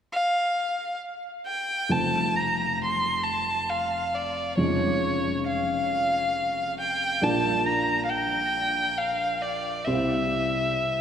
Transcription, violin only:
0.13 0.97 F5 medium
1.47 1.93 G5 medium
1.91 2.38 A5 medium
2.36 2.80 A#5 medium
2.84 3.25 C6 medium
3.24 3.71 A5 medium
3.70 4.16 F5 medium
4.15 4.58 D5 medium
4.58 5.43 C#5 medium
5.47 6.75 F5 medium
6.80 7.25 G5 medium
7.24 7.69 A5 medium
7.68 8.04 A#5 medium
8.05 8.11 F5 soft
8.09 8.99 G5 medium
8.98 9.43 F5 medium
9.42 9.86 D5 medium
9.85 11.00 E5 medium

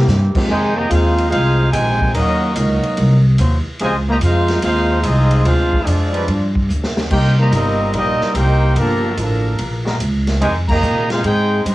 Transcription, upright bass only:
0.07 0.33 G2 loud
0.35 muted upright bass stroke soft
0.50 0.90 F2 medium
0.90 1.31 D#2 loud
1.32 1.72 C2 loud
1.73 2.13 A#1 loud
2.14 2.55 D#2 medium
2.56 2.81 C#2 loud
2.84 muted upright bass stroke soft
2.98 3.38 C2 loud
3.39 3.64 D#2 loud
3.66 muted upright bass stroke soft
3.80 4.20 C#2 medium
4.21 4.61 F2 loud
4.62 5.03 D#2 loud
5.04 5.44 C2 loud
5.45 5.86 D2 loud
5.86 6.27 F2 loud
6.28 6.68 G2 medium
6.69 7.09 D2 medium
7.11 7.51 C2 medium
7.51 7.92 G1 loud
7.93 8.19 A#1 medium
8.21 muted upright bass stroke soft
8.34 8.75 C2 loud
8.76 9.16 G1 medium
9.17 9.58 A1 medium
9.59 9.99 A#1 loud
10.00 10.40 C#2 loud
10.42 10.82 F2 loud
10.83 11.23 A#2 loud
11.24 11.64 G#2 loud
11.65 11.75 G2 medium

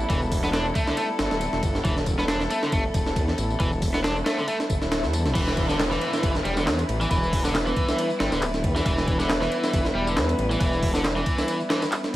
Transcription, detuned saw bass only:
0.10 0.72 E1 loud
1.19 1.28 G1 medium
1.31 1.48 D1 loud
1.53 1.61 E1 loud
1.63 1.80 G1 medium
1.85 2.47 E1 loud
2.72 2.90 G1 medium
2.94 3.18 E1 loud
3.16 3.34 E2 medium
3.38 3.56 A1 medium
3.60 4.22 E1 loud
4.70 4.79 G1 medium
4.82 5.05 D1 loud
5.03 5.27 E2 medium
5.25 5.33 B1 medium
5.35 5.97 E1 loud
6.23 6.40 G1 medium
6.45 6.68 E1 loud
6.67 6.84 E2 medium
6.89 7.06 A1 medium
7.11 7.73 E1 loud
8.20 8.29 G1 medium
8.32 8.65 D1 loud
8.64 8.81 E2 loud
8.86 9.48 E1 loud
9.73 9.91 G1 medium
9.95 10.18 E1 loud
10.17 10.34 E2 medium
10.38 10.56 A1 medium
10.61 11.23 E1 loud

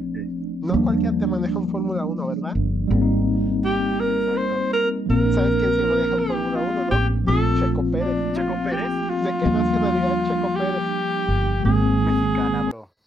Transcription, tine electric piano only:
0.00 0.66 F3 medium
0.00 0.67 A3 medium
0.00 0.68 C4 medium
0.00 0.70 D4 medium
0.70 2.85 F3 medium
0.70 2.86 G3 medium
0.74 2.87 A#3 medium
0.74 2.88 D4 medium
2.88 5.03 G3 medium
2.88 5.04 A#3 medium
2.93 5.05 C4 medium
2.93 2.99 D4 medium
3.02 5.10 D#4 medium
5.06 7.21 F3 medium
5.06 7.22 A#3 medium
5.11 7.23 C4 medium
5.11 7.25 D4 medium
7.24 9.39 F3 medium
7.24 9.41 A3 medium
7.30 9.42 C4 medium
7.30 9.43 F4 medium
9.42 11.57 F3 medium
9.42 11.58 G3 medium
9.47 11.59 A#3 medium
9.47 11.61 D4 medium
11.60 12.71 D#3 medium
11.60 12.71 G#3 medium
11.65 12.71 A#3 medium
11.65 12.71 C4 medium

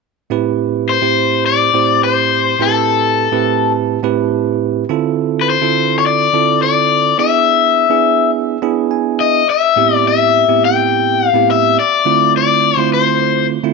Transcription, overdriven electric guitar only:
0.89 1.46 C5 medium
1.46 2.04 D5 medium
2.04 2.62 C5 medium
2.62 3.72 A4 medium
5.41 5.47 B4 medium
5.50 5.98 C5 medium
5.99 6.05 C#5 medium
6.06 6.62 D5 medium
6.63 7.19 D5 medium
7.19 8.30 E5 medium
9.20 9.49 D#5 medium
9.50 9.95 E5 medium
9.95 10.07 D5 medium
10.08 10.65 E5 medium
10.65 11.28 G5 medium
11.28 11.50 F5 medium
11.51 11.79 E5 medium
11.79 12.32 D5 medium
12.37 12.77 D5 medium
12.77 12.89 C5 medium
12.94 13.46 C5 medium

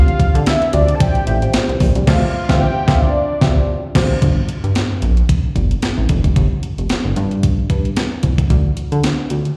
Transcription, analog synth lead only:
0.00 0.43 F5 loud
0.47 0.75 E5 loud
0.74 0.96 D5 medium
0.95 1.02 A5 medium
1.01 1.54 G5 loud
2.07 2.32 F5 loud
2.34 2.62 F5 medium
2.61 2.89 G5 loud
2.87 3.04 F5 loud
3.02 3.83 D5 loud

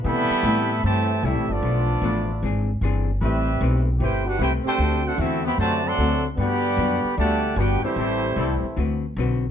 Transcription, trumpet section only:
0.05 0.80 A4 loud
0.05 0.80 E5 loud
0.05 0.80 G5 loud
0.05 0.80 B5 loud
0.84 1.21 G4 medium
0.84 1.21 C5 medium
0.84 1.21 E5 medium
0.84 1.21 A5 loud
1.24 1.50 C4 medium
1.24 1.50 G4 medium
1.24 1.50 A4 medium
1.24 1.50 E5 medium
1.51 2.43 B3 medium
1.51 2.43 F4 medium
1.51 2.43 A4 medium
1.51 2.69 D5 loud
3.24 3.84 C4 medium
3.24 3.84 G4 medium
3.24 3.84 B4 medium
3.24 3.85 E5 loud
4.02 4.26 E4 medium
4.02 4.25 B4 medium
4.02 4.26 C5 medium
4.02 4.26 G5 loud
4.27 4.41 D4 medium
4.27 4.41 G4 medium
4.27 4.39 B4 medium
4.27 4.40 F#5 medium
4.40 4.52 E4 medium
4.40 4.52 B4 medium
4.40 4.52 C5 medium
4.40 4.53 G5 loud
4.67 5.03 D4 medium
4.67 5.04 A4 medium
4.67 5.04 C5 medium
4.67 5.03 G5 loud
5.06 5.20 D4 medium
5.06 5.19 A4 medium
5.06 5.20 C5 medium
5.06 5.20 F#5 medium
5.20 5.46 C4 medium
5.20 5.46 F#4 medium
5.20 5.46 A4 medium
5.20 5.45 E5 loud
5.45 5.59 G4 medium
5.45 5.58 C5 medium
5.45 5.58 E5 medium
5.45 5.58 B5 loud
5.60 5.84 F#4 loud
5.60 5.84 C5 medium
5.60 5.84 D5 medium
5.60 5.84 A5 loud
5.87 6.26 A4 loud
5.87 6.26 D5 loud
5.87 6.26 F#5 loud
5.87 6.26 C6 loud
6.38 7.14 G4 loud
6.38 7.14 D5 loud
6.38 7.14 F#5 loud
6.38 7.14 B5 loud
7.17 7.55 G4 medium
7.17 7.55 D5 medium
7.17 7.55 F#5 medium
7.17 7.55 A5 loud
7.57 7.84 D4 medium
7.57 7.84 F#4 medium
7.57 7.84 B4 medium
7.57 7.84 G5 loud
7.83 8.99 A3 medium
7.83 8.99 E4 medium
7.83 8.73 G4 medium
7.83 8.99 C5 loud

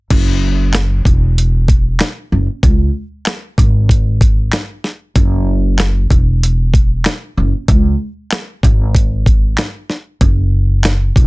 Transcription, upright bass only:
0.11 1.01 F#1 loud
1.06 1.96 E1 medium
2.32 2.45 F#1 medium
2.63 2.88 C#2 loud
3.58 4.49 G#1 loud
5.16 6.07 F#1 loud
6.11 7.01 E1 medium
7.37 7.51 F#1 medium
7.69 7.93 C#2 loud
8.64 9.54 G#1 loud
10.21 11.12 F#1 loud
11.16 11.26 E1 medium

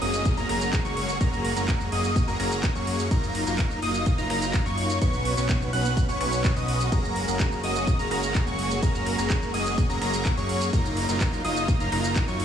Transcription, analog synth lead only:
0.02 0.34 D#6 loud
0.37 0.47 A#5 loud
0.49 0.82 A#5 loud
0.85 1.18 C#6 medium
1.21 1.54 A#5 loud
1.56 1.89 A#5 medium
1.92 2.25 D#6 loud
2.28 2.37 A#5 loud
2.40 2.73 A#5 loud
2.75 3.08 C#6 medium
3.11 3.44 A#5 loud
3.47 3.80 A#5 medium
3.82 4.15 D#6 loud
4.18 4.28 A#5 loud
4.30 4.63 A#5 loud
4.66 4.99 C#6 medium
5.02 5.34 C#6 loud
5.37 5.70 C#6 medium
5.73 6.06 F#6 loud
6.09 6.18 C#6 loud
6.21 6.53 C#6 loud
6.56 6.89 D#6 medium
6.92 7.25 A#5 loud
7.28 7.61 A#5 medium
7.64 7.96 D#6 loud
7.99 8.09 A#5 loud
8.11 8.44 A#5 loud
8.47 8.80 C#6 medium
8.83 9.15 A#5 loud
9.18 9.51 A#5 medium
9.54 9.87 D#6 loud
9.90 9.99 A#5 loud
10.02 10.34 A#5 loud
10.37 10.70 C#6 medium
10.73 11.06 A#5 loud
11.09 11.42 A#5 medium
11.45 11.77 D#6 loud
11.80 11.90 A#5 loud
11.92 12.25 A#5 loud
12.28 12.45 C#6 medium

